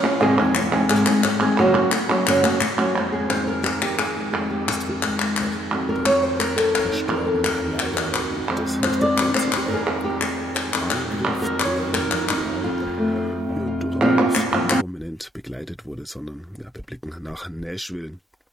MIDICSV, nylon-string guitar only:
0, 0, Header, 1, 3, 480
1, 0, Start_track
1, 0, Tempo, 345026
1, 285, Time_signature, 4, 2, 24, 8
1, 20618, End_track
2, 0, Start_track
2, 0, Title_t, "Nylon-string guitar"
2, 0, Program_c, 0, 24
2, 45, Note_on_c, 0, 65, 58
2, 56, Note_on_c, 0, 61, 53
2, 69, Note_on_c, 0, 58, 44
2, 275, Note_off_c, 0, 65, 0
2, 281, Note_off_c, 0, 61, 0
2, 281, Note_on_c, 0, 44, 86
2, 287, Note_off_c, 0, 58, 0
2, 287, Note_on_c, 0, 48, 85
2, 294, Note_on_c, 0, 51, 88
2, 298, Note_on_c, 0, 56, 94
2, 301, Note_on_c, 0, 60, 93
2, 302, Note_on_c, 0, 68, 100
2, 512, Note_off_c, 0, 44, 0
2, 513, Note_off_c, 0, 68, 0
2, 515, Note_off_c, 0, 48, 0
2, 519, Note_off_c, 0, 51, 0
2, 521, Note_off_c, 0, 56, 0
2, 522, Note_off_c, 0, 60, 0
2, 529, Note_on_c, 0, 68, 60
2, 537, Note_on_c, 0, 60, 52
2, 545, Note_on_c, 0, 56, 52
2, 554, Note_on_c, 0, 51, 45
2, 756, Note_off_c, 0, 68, 0
2, 759, Note_off_c, 0, 51, 0
2, 760, Note_off_c, 0, 60, 0
2, 764, Note_off_c, 0, 56, 0
2, 1003, Note_on_c, 0, 68, 62
2, 1012, Note_on_c, 0, 60, 56
2, 1018, Note_on_c, 0, 56, 58
2, 1025, Note_on_c, 0, 51, 50
2, 1231, Note_off_c, 0, 51, 0
2, 1232, Note_off_c, 0, 68, 0
2, 1235, Note_off_c, 0, 56, 0
2, 1236, Note_off_c, 0, 60, 0
2, 1237, Note_on_c, 0, 44, 76
2, 1242, Note_on_c, 0, 48, 84
2, 1248, Note_on_c, 0, 51, 80
2, 1252, Note_on_c, 0, 56, 83
2, 1256, Note_on_c, 0, 60, 86
2, 1259, Note_on_c, 0, 68, 82
2, 1467, Note_off_c, 0, 68, 0
2, 1468, Note_off_c, 0, 44, 0
2, 1470, Note_off_c, 0, 48, 0
2, 1473, Note_off_c, 0, 60, 0
2, 1474, Note_off_c, 0, 51, 0
2, 1475, Note_off_c, 0, 56, 0
2, 1484, Note_on_c, 0, 68, 60
2, 1490, Note_on_c, 0, 60, 55
2, 1498, Note_on_c, 0, 56, 54
2, 1502, Note_on_c, 0, 51, 50
2, 1711, Note_off_c, 0, 68, 0
2, 1714, Note_off_c, 0, 60, 0
2, 1718, Note_off_c, 0, 56, 0
2, 1720, Note_off_c, 0, 51, 0
2, 1960, Note_on_c, 0, 68, 63
2, 1965, Note_on_c, 0, 60, 55
2, 1973, Note_on_c, 0, 56, 54
2, 1977, Note_on_c, 0, 51, 51
2, 2188, Note_off_c, 0, 68, 0
2, 2190, Note_off_c, 0, 60, 0
2, 2194, Note_off_c, 0, 56, 0
2, 2197, Note_off_c, 0, 51, 0
2, 2200, Note_on_c, 0, 42, 80
2, 2207, Note_on_c, 0, 49, 81
2, 2208, Note_on_c, 0, 54, 85
2, 2215, Note_on_c, 0, 58, 89
2, 2219, Note_on_c, 0, 61, 91
2, 2220, Note_on_c, 0, 66, 90
2, 2410, Note_off_c, 0, 66, 0
2, 2418, Note_off_c, 0, 61, 0
2, 2425, Note_off_c, 0, 58, 0
2, 2427, Note_on_c, 0, 66, 59
2, 2428, Note_off_c, 0, 42, 0
2, 2431, Note_off_c, 0, 49, 0
2, 2432, Note_off_c, 0, 54, 0
2, 2434, Note_on_c, 0, 61, 55
2, 2442, Note_on_c, 0, 58, 50
2, 2449, Note_on_c, 0, 54, 48
2, 2658, Note_off_c, 0, 58, 0
2, 2660, Note_off_c, 0, 54, 0
2, 2660, Note_off_c, 0, 66, 0
2, 2664, Note_off_c, 0, 61, 0
2, 2912, Note_on_c, 0, 66, 63
2, 2916, Note_on_c, 0, 61, 53
2, 2925, Note_on_c, 0, 58, 50
2, 2933, Note_on_c, 0, 54, 53
2, 3142, Note_off_c, 0, 66, 0
2, 3144, Note_off_c, 0, 61, 0
2, 3149, Note_off_c, 0, 54, 0
2, 3149, Note_off_c, 0, 58, 0
2, 3156, Note_on_c, 0, 42, 78
2, 3161, Note_on_c, 0, 49, 75
2, 3165, Note_on_c, 0, 54, 77
2, 3165, Note_on_c, 0, 58, 86
2, 3175, Note_on_c, 0, 61, 84
2, 3178, Note_on_c, 0, 66, 80
2, 3365, Note_off_c, 0, 66, 0
2, 3378, Note_off_c, 0, 58, 0
2, 3378, Note_off_c, 0, 61, 0
2, 3382, Note_on_c, 0, 66, 60
2, 3384, Note_off_c, 0, 42, 0
2, 3386, Note_off_c, 0, 49, 0
2, 3388, Note_off_c, 0, 54, 0
2, 3395, Note_on_c, 0, 58, 51
2, 3395, Note_on_c, 0, 61, 49
2, 3406, Note_on_c, 0, 54, 43
2, 3614, Note_off_c, 0, 58, 0
2, 3615, Note_off_c, 0, 54, 0
2, 3616, Note_off_c, 0, 61, 0
2, 3616, Note_off_c, 0, 66, 0
2, 3870, Note_on_c, 0, 66, 58
2, 3876, Note_on_c, 0, 61, 57
2, 3884, Note_on_c, 0, 58, 49
2, 3890, Note_on_c, 0, 54, 46
2, 4100, Note_off_c, 0, 66, 0
2, 4103, Note_off_c, 0, 61, 0
2, 4107, Note_off_c, 0, 58, 0
2, 4110, Note_off_c, 0, 54, 0
2, 4114, Note_on_c, 0, 41, 62
2, 4124, Note_on_c, 0, 51, 43
2, 4132, Note_on_c, 0, 56, 43
2, 4143, Note_on_c, 0, 60, 41
2, 4154, Note_on_c, 0, 72, 44
2, 4340, Note_off_c, 0, 60, 0
2, 4346, Note_on_c, 0, 68, 76
2, 4581, Note_off_c, 0, 51, 0
2, 4582, Note_off_c, 0, 72, 0
2, 4588, Note_on_c, 0, 72, 88
2, 4597, Note_on_c, 0, 51, 57
2, 4824, Note_off_c, 0, 72, 0
2, 4829, Note_on_c, 0, 70, 81
2, 5067, Note_off_c, 0, 68, 0
2, 5085, Note_on_c, 0, 68, 80
2, 5292, Note_off_c, 0, 41, 0
2, 5309, Note_on_c, 0, 41, 57
2, 5315, Note_off_c, 0, 68, 0
2, 5321, Note_on_c, 0, 67, 78
2, 5546, Note_off_c, 0, 67, 0
2, 5549, Note_off_c, 0, 70, 0
2, 5552, Note_on_c, 0, 68, 83
2, 5783, Note_off_c, 0, 56, 0
2, 5800, Note_on_c, 0, 56, 41
2, 6004, Note_off_c, 0, 68, 0
2, 6010, Note_off_c, 0, 41, 0
2, 6020, Note_on_c, 0, 68, 73
2, 6027, Note_on_c, 0, 41, 66
2, 6260, Note_off_c, 0, 68, 0
2, 6266, Note_on_c, 0, 67, 72
2, 6485, Note_off_c, 0, 51, 0
2, 6501, Note_on_c, 0, 51, 54
2, 6507, Note_off_c, 0, 67, 0
2, 6513, Note_on_c, 0, 68, 69
2, 6982, Note_off_c, 0, 56, 0
2, 6999, Note_on_c, 0, 56, 49
2, 7214, Note_off_c, 0, 41, 0
2, 7231, Note_on_c, 0, 41, 58
2, 7708, Note_off_c, 0, 56, 0
2, 7714, Note_off_c, 0, 68, 0
2, 7724, Note_on_c, 0, 56, 41
2, 7936, Note_off_c, 0, 41, 0
2, 7953, Note_on_c, 0, 41, 67
2, 7959, Note_off_c, 0, 56, 0
2, 7962, Note_on_c, 0, 66, 46
2, 8194, Note_on_c, 0, 70, 84
2, 8414, Note_off_c, 0, 51, 0
2, 8428, Note_off_c, 0, 70, 0
2, 8429, Note_on_c, 0, 51, 60
2, 8434, Note_on_c, 0, 73, 93
2, 8657, Note_off_c, 0, 73, 0
2, 8657, Note_on_c, 0, 72, 87
2, 8891, Note_off_c, 0, 72, 0
2, 8897, Note_on_c, 0, 70, 87
2, 9124, Note_off_c, 0, 66, 0
2, 9128, Note_off_c, 0, 41, 0
2, 9129, Note_on_c, 0, 69, 80
2, 9144, Note_on_c, 0, 41, 58
2, 9358, Note_off_c, 0, 70, 0
2, 9374, Note_on_c, 0, 70, 86
2, 9644, Note_on_c, 0, 63, 43
2, 9840, Note_off_c, 0, 70, 0
2, 9852, Note_off_c, 0, 41, 0
2, 9857, Note_on_c, 0, 70, 77
2, 9865, Note_off_c, 0, 69, 0
2, 9868, Note_on_c, 0, 41, 67
2, 9910, Note_off_c, 0, 63, 0
2, 10089, Note_on_c, 0, 69, 72
2, 10329, Note_off_c, 0, 70, 0
2, 10337, Note_off_c, 0, 51, 0
2, 10345, Note_on_c, 0, 70, 67
2, 10354, Note_on_c, 0, 51, 58
2, 10827, Note_off_c, 0, 69, 0
2, 10851, Note_on_c, 0, 66, 48
2, 11060, Note_off_c, 0, 41, 0
2, 11076, Note_on_c, 0, 41, 60
2, 11314, Note_off_c, 0, 66, 0
2, 11330, Note_on_c, 0, 66, 43
2, 11557, Note_off_c, 0, 70, 0
2, 11569, Note_on_c, 0, 63, 43
2, 11780, Note_off_c, 0, 66, 0
2, 11784, Note_off_c, 0, 41, 0
2, 11795, Note_off_c, 0, 51, 0
2, 11800, Note_on_c, 0, 41, 67
2, 11812, Note_on_c, 0, 51, 43
2, 11815, Note_off_c, 0, 63, 0
2, 11820, Note_on_c, 0, 56, 47
2, 11833, Note_on_c, 0, 60, 46
2, 11842, Note_on_c, 0, 72, 45
2, 12040, Note_off_c, 0, 56, 0
2, 12046, Note_on_c, 0, 56, 43
2, 12266, Note_off_c, 0, 51, 0
2, 12281, Note_on_c, 0, 51, 59
2, 12282, Note_off_c, 0, 72, 0
2, 12288, Note_on_c, 0, 72, 86
2, 12526, Note_off_c, 0, 72, 0
2, 12542, Note_on_c, 0, 74, 93
2, 12984, Note_off_c, 0, 41, 0
2, 12999, Note_on_c, 0, 41, 58
2, 13000, Note_off_c, 0, 74, 0
2, 13005, Note_on_c, 0, 72, 93
2, 13239, Note_off_c, 0, 60, 0
2, 13255, Note_on_c, 0, 60, 45
2, 13467, Note_off_c, 0, 72, 0
2, 13473, Note_on_c, 0, 70, 83
2, 13537, Note_off_c, 0, 60, 0
2, 13543, Note_on_c, 0, 68, 73
2, 13577, Note_off_c, 0, 70, 0
2, 13594, Note_on_c, 0, 70, 82
2, 13703, Note_off_c, 0, 68, 0
2, 13713, Note_off_c, 0, 41, 0
2, 13719, Note_on_c, 0, 68, 77
2, 13730, Note_on_c, 0, 41, 68
2, 13966, Note_off_c, 0, 68, 0
2, 13972, Note_on_c, 0, 67, 75
2, 14192, Note_off_c, 0, 51, 0
2, 14196, Note_off_c, 0, 67, 0
2, 14202, Note_on_c, 0, 68, 81
2, 14204, Note_off_c, 0, 70, 0
2, 14209, Note_on_c, 0, 51, 59
2, 14425, Note_on_c, 0, 70, 83
2, 14671, Note_off_c, 0, 70, 0
2, 14671, Note_on_c, 0, 72, 83
2, 14912, Note_off_c, 0, 41, 0
2, 14929, Note_off_c, 0, 68, 0
2, 14929, Note_on_c, 0, 41, 63
2, 15174, Note_on_c, 0, 60, 49
2, 15404, Note_off_c, 0, 56, 0
2, 15421, Note_on_c, 0, 56, 49
2, 15636, Note_off_c, 0, 41, 0
2, 15643, Note_off_c, 0, 51, 0
2, 15644, Note_off_c, 0, 72, 0
2, 15652, Note_on_c, 0, 41, 71
2, 15655, Note_off_c, 0, 60, 0
2, 15658, Note_off_c, 0, 56, 0
2, 15660, Note_on_c, 0, 51, 49
2, 15670, Note_on_c, 0, 63, 48
2, 15680, Note_on_c, 0, 66, 49
2, 15691, Note_on_c, 0, 70, 49
2, 15874, Note_off_c, 0, 70, 0
2, 15890, Note_on_c, 0, 70, 93
2, 16118, Note_off_c, 0, 51, 0
2, 16134, Note_on_c, 0, 51, 60
2, 16139, Note_off_c, 0, 70, 0
2, 16139, Note_on_c, 0, 73, 98
2, 16361, Note_off_c, 0, 73, 0
2, 16361, Note_on_c, 0, 72, 89
2, 16598, Note_off_c, 0, 72, 0
2, 16604, Note_on_c, 0, 70, 98
2, 16835, Note_off_c, 0, 41, 0
2, 16852, Note_on_c, 0, 41, 64
2, 17083, Note_off_c, 0, 63, 0
2, 17100, Note_on_c, 0, 63, 88
2, 17561, Note_off_c, 0, 41, 0
2, 17561, Note_off_c, 0, 66, 0
2, 17571, Note_off_c, 0, 70, 0
2, 17577, Note_off_c, 0, 51, 0
2, 17578, Note_on_c, 0, 41, 75
2, 17579, Note_off_c, 0, 63, 0
2, 17586, Note_on_c, 0, 65, 75
2, 17829, Note_on_c, 0, 60, 44
2, 18054, Note_on_c, 0, 57, 60
2, 18288, Note_off_c, 0, 60, 0
2, 18305, Note_on_c, 0, 60, 46
2, 18751, Note_off_c, 0, 41, 0
2, 18768, Note_on_c, 0, 41, 61
2, 19006, Note_off_c, 0, 65, 0
2, 19023, Note_on_c, 0, 65, 50
2, 19465, Note_off_c, 0, 57, 0
2, 19471, Note_off_c, 0, 41, 0
2, 19485, Note_off_c, 0, 60, 0
2, 19487, Note_on_c, 0, 41, 82
2, 19492, Note_off_c, 0, 65, 0
2, 19492, Note_on_c, 0, 46, 86
2, 19497, Note_on_c, 0, 53, 84
2, 19499, Note_on_c, 0, 58, 85
2, 19502, Note_on_c, 0, 60, 89
2, 19509, Note_on_c, 0, 65, 101
2, 19721, Note_off_c, 0, 41, 0
2, 19723, Note_off_c, 0, 46, 0
2, 19726, Note_off_c, 0, 53, 0
2, 19727, Note_off_c, 0, 58, 0
2, 19727, Note_off_c, 0, 65, 0
2, 19728, Note_off_c, 0, 60, 0
2, 19743, Note_on_c, 0, 65, 65
2, 19752, Note_on_c, 0, 60, 58
2, 19756, Note_on_c, 0, 58, 52
2, 19763, Note_on_c, 0, 53, 50
2, 19969, Note_off_c, 0, 53, 0
2, 19969, Note_off_c, 0, 65, 0
2, 19970, Note_off_c, 0, 58, 0
2, 19970, Note_off_c, 0, 60, 0
2, 20222, Note_on_c, 0, 65, 64
2, 20230, Note_on_c, 0, 60, 62
2, 20234, Note_on_c, 0, 58, 57
2, 20240, Note_on_c, 0, 53, 51
2, 20447, Note_off_c, 0, 65, 0
2, 20449, Note_off_c, 0, 53, 0
2, 20451, Note_off_c, 0, 60, 0
2, 20453, Note_off_c, 0, 58, 0
2, 20458, Note_on_c, 0, 41, 84
2, 20461, Note_on_c, 0, 46, 88
2, 20466, Note_on_c, 0, 53, 90
2, 20470, Note_on_c, 0, 58, 87
2, 20472, Note_on_c, 0, 60, 99
2, 20474, Note_on_c, 0, 65, 96
2, 20618, Note_off_c, 0, 41, 0
2, 20618, Note_off_c, 0, 46, 0
2, 20618, Note_off_c, 0, 53, 0
2, 20618, Note_off_c, 0, 58, 0
2, 20618, Note_off_c, 0, 60, 0
2, 20618, Note_off_c, 0, 65, 0
2, 20618, End_track
3, 0, Start_track
3, 0, Title_t, "Muted nylon-string guitar strokes"
3, 772, Note_on_c, 9, 29, 68
3, 911, Note_off_c, 9, 29, 0
3, 1729, Note_on_c, 9, 29, 71
3, 1868, Note_off_c, 9, 29, 0
3, 2671, Note_on_c, 9, 29, 61
3, 2810, Note_off_c, 9, 29, 0
3, 3627, Note_on_c, 9, 29, 72
3, 3767, Note_off_c, 9, 29, 0
3, 19979, Note_on_c, 9, 29, 67
3, 20119, Note_off_c, 9, 29, 0
3, 20618, End_track
0, 0, End_of_file